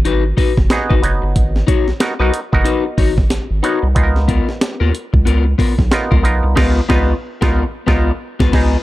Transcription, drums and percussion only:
0, 0, Header, 1, 2, 480
1, 0, Start_track
1, 0, Tempo, 652174
1, 997, Time_signature, 4, 2, 24, 8
1, 6492, End_track
2, 0, Start_track
2, 0, Title_t, "Drums"
2, 39, Note_on_c, 9, 42, 79
2, 112, Note_off_c, 9, 42, 0
2, 277, Note_on_c, 9, 36, 89
2, 279, Note_on_c, 9, 46, 67
2, 350, Note_off_c, 9, 36, 0
2, 352, Note_off_c, 9, 46, 0
2, 423, Note_on_c, 9, 36, 101
2, 423, Note_on_c, 9, 38, 39
2, 496, Note_off_c, 9, 38, 0
2, 497, Note_off_c, 9, 36, 0
2, 516, Note_on_c, 9, 38, 98
2, 523, Note_on_c, 9, 42, 82
2, 589, Note_off_c, 9, 38, 0
2, 597, Note_off_c, 9, 42, 0
2, 667, Note_on_c, 9, 36, 100
2, 740, Note_off_c, 9, 36, 0
2, 762, Note_on_c, 9, 42, 77
2, 835, Note_off_c, 9, 42, 0
2, 999, Note_on_c, 9, 42, 84
2, 1000, Note_on_c, 9, 36, 97
2, 1073, Note_off_c, 9, 42, 0
2, 1074, Note_off_c, 9, 36, 0
2, 1147, Note_on_c, 9, 38, 33
2, 1221, Note_off_c, 9, 38, 0
2, 1237, Note_on_c, 9, 36, 102
2, 1238, Note_on_c, 9, 42, 76
2, 1311, Note_off_c, 9, 36, 0
2, 1312, Note_off_c, 9, 42, 0
2, 1382, Note_on_c, 9, 38, 38
2, 1455, Note_off_c, 9, 38, 0
2, 1475, Note_on_c, 9, 38, 127
2, 1477, Note_on_c, 9, 42, 101
2, 1548, Note_off_c, 9, 38, 0
2, 1550, Note_off_c, 9, 42, 0
2, 1719, Note_on_c, 9, 42, 82
2, 1793, Note_off_c, 9, 42, 0
2, 1862, Note_on_c, 9, 36, 97
2, 1935, Note_off_c, 9, 36, 0
2, 1954, Note_on_c, 9, 42, 89
2, 2028, Note_off_c, 9, 42, 0
2, 2192, Note_on_c, 9, 36, 92
2, 2194, Note_on_c, 9, 46, 72
2, 2266, Note_off_c, 9, 36, 0
2, 2267, Note_off_c, 9, 46, 0
2, 2339, Note_on_c, 9, 36, 102
2, 2341, Note_on_c, 9, 38, 39
2, 2413, Note_off_c, 9, 36, 0
2, 2415, Note_off_c, 9, 38, 0
2, 2432, Note_on_c, 9, 38, 85
2, 2439, Note_on_c, 9, 42, 91
2, 2505, Note_off_c, 9, 38, 0
2, 2512, Note_off_c, 9, 42, 0
2, 2677, Note_on_c, 9, 42, 81
2, 2751, Note_off_c, 9, 42, 0
2, 2914, Note_on_c, 9, 42, 85
2, 2915, Note_on_c, 9, 36, 106
2, 2987, Note_off_c, 9, 42, 0
2, 2989, Note_off_c, 9, 36, 0
2, 3063, Note_on_c, 9, 38, 33
2, 3136, Note_off_c, 9, 38, 0
2, 3154, Note_on_c, 9, 36, 100
2, 3155, Note_on_c, 9, 42, 81
2, 3227, Note_off_c, 9, 36, 0
2, 3229, Note_off_c, 9, 42, 0
2, 3303, Note_on_c, 9, 38, 34
2, 3376, Note_off_c, 9, 38, 0
2, 3396, Note_on_c, 9, 38, 124
2, 3398, Note_on_c, 9, 42, 101
2, 3469, Note_off_c, 9, 38, 0
2, 3471, Note_off_c, 9, 42, 0
2, 3640, Note_on_c, 9, 42, 72
2, 3714, Note_off_c, 9, 42, 0
2, 3781, Note_on_c, 9, 36, 99
2, 3854, Note_off_c, 9, 36, 0
2, 3878, Note_on_c, 9, 42, 79
2, 3952, Note_off_c, 9, 42, 0
2, 4113, Note_on_c, 9, 36, 79
2, 4119, Note_on_c, 9, 46, 64
2, 4187, Note_off_c, 9, 36, 0
2, 4192, Note_off_c, 9, 46, 0
2, 4259, Note_on_c, 9, 36, 96
2, 4261, Note_on_c, 9, 38, 39
2, 4333, Note_off_c, 9, 36, 0
2, 4335, Note_off_c, 9, 38, 0
2, 4354, Note_on_c, 9, 38, 91
2, 4361, Note_on_c, 9, 42, 90
2, 4427, Note_off_c, 9, 38, 0
2, 4435, Note_off_c, 9, 42, 0
2, 4503, Note_on_c, 9, 36, 108
2, 4577, Note_off_c, 9, 36, 0
2, 4599, Note_on_c, 9, 42, 78
2, 4673, Note_off_c, 9, 42, 0
2, 4836, Note_on_c, 9, 36, 114
2, 4836, Note_on_c, 9, 49, 83
2, 4837, Note_on_c, 9, 38, 116
2, 4909, Note_off_c, 9, 49, 0
2, 4910, Note_off_c, 9, 36, 0
2, 4910, Note_off_c, 9, 38, 0
2, 5076, Note_on_c, 9, 36, 101
2, 5077, Note_on_c, 9, 38, 109
2, 5150, Note_off_c, 9, 36, 0
2, 5150, Note_off_c, 9, 38, 0
2, 5462, Note_on_c, 9, 36, 124
2, 5463, Note_on_c, 9, 38, 120
2, 5535, Note_off_c, 9, 36, 0
2, 5537, Note_off_c, 9, 38, 0
2, 5798, Note_on_c, 9, 36, 105
2, 5800, Note_on_c, 9, 38, 97
2, 5872, Note_off_c, 9, 36, 0
2, 5873, Note_off_c, 9, 38, 0
2, 6184, Note_on_c, 9, 36, 125
2, 6184, Note_on_c, 9, 38, 113
2, 6257, Note_off_c, 9, 36, 0
2, 6258, Note_off_c, 9, 38, 0
2, 6279, Note_on_c, 9, 49, 82
2, 6280, Note_on_c, 9, 36, 106
2, 6280, Note_on_c, 9, 38, 99
2, 6353, Note_off_c, 9, 49, 0
2, 6354, Note_off_c, 9, 36, 0
2, 6354, Note_off_c, 9, 38, 0
2, 6492, End_track
0, 0, End_of_file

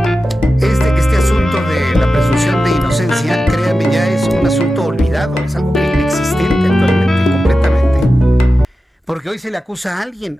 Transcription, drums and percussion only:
0, 0, Header, 1, 2, 480
1, 0, Start_track
1, 0, Tempo, 379987
1, 1019, Time_signature, 4, 2, 24, 8
1, 10925, End_track
2, 0, Start_track
2, 0, Title_t, "Drums"
2, 56, Note_on_c, 9, 60, 64
2, 183, Note_off_c, 9, 60, 0
2, 298, Note_on_c, 9, 60, 32
2, 425, Note_off_c, 9, 60, 0
2, 539, Note_on_c, 9, 60, 32
2, 539, Note_on_c, 9, 61, 77
2, 540, Note_on_c, 9, 75, 56
2, 665, Note_off_c, 9, 60, 0
2, 665, Note_off_c, 9, 61, 0
2, 666, Note_off_c, 9, 75, 0
2, 779, Note_on_c, 9, 60, 35
2, 905, Note_off_c, 9, 60, 0
2, 1019, Note_on_c, 9, 75, 57
2, 1020, Note_on_c, 9, 60, 69
2, 1145, Note_off_c, 9, 75, 0
2, 1146, Note_off_c, 9, 60, 0
2, 1498, Note_on_c, 9, 60, 59
2, 1625, Note_off_c, 9, 60, 0
2, 1741, Note_on_c, 9, 60, 30
2, 1867, Note_off_c, 9, 60, 0
2, 1977, Note_on_c, 9, 75, 53
2, 1984, Note_on_c, 9, 60, 56
2, 2103, Note_off_c, 9, 75, 0
2, 2111, Note_off_c, 9, 60, 0
2, 2223, Note_on_c, 9, 60, 31
2, 2350, Note_off_c, 9, 60, 0
2, 2466, Note_on_c, 9, 60, 30
2, 2466, Note_on_c, 9, 61, 74
2, 2592, Note_off_c, 9, 60, 0
2, 2592, Note_off_c, 9, 61, 0
2, 2704, Note_on_c, 9, 60, 30
2, 2830, Note_off_c, 9, 60, 0
2, 2940, Note_on_c, 9, 75, 63
2, 2943, Note_on_c, 9, 60, 66
2, 3066, Note_off_c, 9, 75, 0
2, 3069, Note_off_c, 9, 60, 0
2, 3426, Note_on_c, 9, 60, 54
2, 3552, Note_off_c, 9, 60, 0
2, 3660, Note_on_c, 9, 75, 57
2, 3664, Note_on_c, 9, 60, 32
2, 3787, Note_off_c, 9, 75, 0
2, 3790, Note_off_c, 9, 60, 0
2, 3907, Note_on_c, 9, 60, 59
2, 4033, Note_off_c, 9, 60, 0
2, 4146, Note_on_c, 9, 60, 30
2, 4272, Note_off_c, 9, 60, 0
2, 4381, Note_on_c, 9, 75, 66
2, 4382, Note_on_c, 9, 60, 34
2, 4382, Note_on_c, 9, 61, 72
2, 4508, Note_off_c, 9, 60, 0
2, 4508, Note_off_c, 9, 61, 0
2, 4508, Note_off_c, 9, 75, 0
2, 4622, Note_on_c, 9, 60, 32
2, 4748, Note_off_c, 9, 60, 0
2, 4859, Note_on_c, 9, 60, 66
2, 4864, Note_on_c, 9, 75, 64
2, 4985, Note_off_c, 9, 60, 0
2, 4991, Note_off_c, 9, 75, 0
2, 5340, Note_on_c, 9, 60, 57
2, 5466, Note_off_c, 9, 60, 0
2, 5582, Note_on_c, 9, 60, 31
2, 5709, Note_off_c, 9, 60, 0
2, 5820, Note_on_c, 9, 60, 60
2, 5827, Note_on_c, 9, 75, 57
2, 5946, Note_off_c, 9, 60, 0
2, 5954, Note_off_c, 9, 75, 0
2, 6065, Note_on_c, 9, 60, 33
2, 6191, Note_off_c, 9, 60, 0
2, 6303, Note_on_c, 9, 60, 30
2, 6303, Note_on_c, 9, 61, 74
2, 6429, Note_off_c, 9, 60, 0
2, 6429, Note_off_c, 9, 61, 0
2, 6543, Note_on_c, 9, 60, 34
2, 6670, Note_off_c, 9, 60, 0
2, 6780, Note_on_c, 9, 60, 68
2, 6780, Note_on_c, 9, 75, 63
2, 6906, Note_off_c, 9, 60, 0
2, 6907, Note_off_c, 9, 75, 0
2, 7262, Note_on_c, 9, 60, 56
2, 7388, Note_off_c, 9, 60, 0
2, 7497, Note_on_c, 9, 75, 63
2, 7502, Note_on_c, 9, 60, 34
2, 7624, Note_off_c, 9, 75, 0
2, 7628, Note_off_c, 9, 60, 0
2, 7744, Note_on_c, 9, 60, 60
2, 7870, Note_off_c, 9, 60, 0
2, 7981, Note_on_c, 9, 60, 32
2, 8107, Note_off_c, 9, 60, 0
2, 8220, Note_on_c, 9, 75, 59
2, 8222, Note_on_c, 9, 60, 30
2, 8222, Note_on_c, 9, 61, 71
2, 8346, Note_off_c, 9, 75, 0
2, 8348, Note_off_c, 9, 60, 0
2, 8348, Note_off_c, 9, 61, 0
2, 8460, Note_on_c, 9, 60, 36
2, 8587, Note_off_c, 9, 60, 0
2, 8693, Note_on_c, 9, 60, 70
2, 8699, Note_on_c, 9, 75, 66
2, 8819, Note_off_c, 9, 60, 0
2, 8825, Note_off_c, 9, 75, 0
2, 9172, Note_on_c, 9, 60, 55
2, 9299, Note_off_c, 9, 60, 0
2, 9415, Note_on_c, 9, 60, 35
2, 9541, Note_off_c, 9, 60, 0
2, 9652, Note_on_c, 9, 60, 65
2, 9652, Note_on_c, 9, 75, 56
2, 9778, Note_off_c, 9, 75, 0
2, 9779, Note_off_c, 9, 60, 0
2, 9894, Note_on_c, 9, 60, 32
2, 10021, Note_off_c, 9, 60, 0
2, 10134, Note_on_c, 9, 60, 34
2, 10134, Note_on_c, 9, 61, 82
2, 10260, Note_off_c, 9, 60, 0
2, 10260, Note_off_c, 9, 61, 0
2, 10375, Note_on_c, 9, 60, 34
2, 10501, Note_off_c, 9, 60, 0
2, 10612, Note_on_c, 9, 60, 65
2, 10616, Note_on_c, 9, 75, 64
2, 10738, Note_off_c, 9, 60, 0
2, 10743, Note_off_c, 9, 75, 0
2, 10925, End_track
0, 0, End_of_file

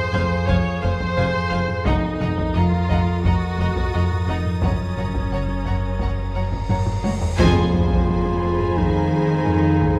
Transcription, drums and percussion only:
0, 0, Header, 1, 3, 480
1, 0, Start_track
1, 0, Tempo, 689655
1, 1298, Time_signature, 4, 2, 24, 8
1, 6954, End_track
2, 0, Start_track
2, 0, Title_t, "Taiko and cinematic ensemble drums"
2, 101, Note_on_c, 9, 41, 76
2, 171, Note_off_c, 9, 41, 0
2, 341, Note_on_c, 9, 41, 65
2, 411, Note_off_c, 9, 41, 0
2, 698, Note_on_c, 9, 41, 79
2, 768, Note_off_c, 9, 41, 0
2, 936, Note_on_c, 9, 45, 45
2, 1006, Note_off_c, 9, 45, 0
2, 1171, Note_on_c, 9, 45, 51
2, 1240, Note_off_c, 9, 45, 0
2, 1290, Note_on_c, 9, 41, 105
2, 1360, Note_off_c, 9, 41, 0
2, 1529, Note_on_c, 9, 45, 54
2, 1599, Note_off_c, 9, 45, 0
2, 1652, Note_on_c, 9, 41, 77
2, 1721, Note_off_c, 9, 41, 0
2, 1892, Note_on_c, 9, 45, 48
2, 1961, Note_off_c, 9, 45, 0
2, 2015, Note_on_c, 9, 41, 70
2, 2084, Note_off_c, 9, 41, 0
2, 2258, Note_on_c, 9, 41, 70
2, 2327, Note_off_c, 9, 41, 0
2, 2619, Note_on_c, 9, 41, 79
2, 2688, Note_off_c, 9, 41, 0
2, 2863, Note_on_c, 9, 45, 48
2, 2933, Note_off_c, 9, 45, 0
2, 3100, Note_on_c, 9, 45, 47
2, 3170, Note_off_c, 9, 45, 0
2, 3215, Note_on_c, 9, 41, 92
2, 3284, Note_off_c, 9, 41, 0
2, 3459, Note_on_c, 9, 45, 50
2, 3529, Note_off_c, 9, 45, 0
2, 3579, Note_on_c, 9, 41, 81
2, 3649, Note_off_c, 9, 41, 0
2, 3813, Note_on_c, 9, 45, 46
2, 3882, Note_off_c, 9, 45, 0
2, 3932, Note_on_c, 9, 41, 69
2, 4001, Note_off_c, 9, 41, 0
2, 4172, Note_on_c, 9, 41, 72
2, 4241, Note_off_c, 9, 41, 0
2, 4540, Note_on_c, 9, 41, 77
2, 4609, Note_off_c, 9, 41, 0
2, 4660, Note_on_c, 9, 45, 83
2, 4729, Note_off_c, 9, 45, 0
2, 4779, Note_on_c, 9, 45, 81
2, 4848, Note_off_c, 9, 45, 0
2, 4902, Note_on_c, 9, 48, 83
2, 4971, Note_off_c, 9, 48, 0
2, 5022, Note_on_c, 9, 43, 93
2, 5092, Note_off_c, 9, 43, 0
2, 5141, Note_on_c, 9, 41, 113
2, 5210, Note_off_c, 9, 41, 0
2, 5380, Note_on_c, 9, 45, 67
2, 5449, Note_off_c, 9, 45, 0
2, 5504, Note_on_c, 9, 41, 78
2, 5573, Note_off_c, 9, 41, 0
2, 5624, Note_on_c, 9, 45, 61
2, 5693, Note_off_c, 9, 45, 0
2, 5743, Note_on_c, 9, 45, 57
2, 5813, Note_off_c, 9, 45, 0
2, 5984, Note_on_c, 9, 45, 53
2, 6053, Note_off_c, 9, 45, 0
2, 6105, Note_on_c, 9, 41, 78
2, 6174, Note_off_c, 9, 41, 0
2, 6582, Note_on_c, 9, 45, 64
2, 6652, Note_off_c, 9, 45, 0
2, 6826, Note_on_c, 9, 41, 79
2, 6896, Note_off_c, 9, 41, 0
2, 6954, End_track
3, 0, Start_track
3, 0, Title_t, "Tam-tam"
3, 5138, Note_on_c, 9, 52, 67
3, 5208, Note_off_c, 9, 52, 0
3, 6954, End_track
0, 0, End_of_file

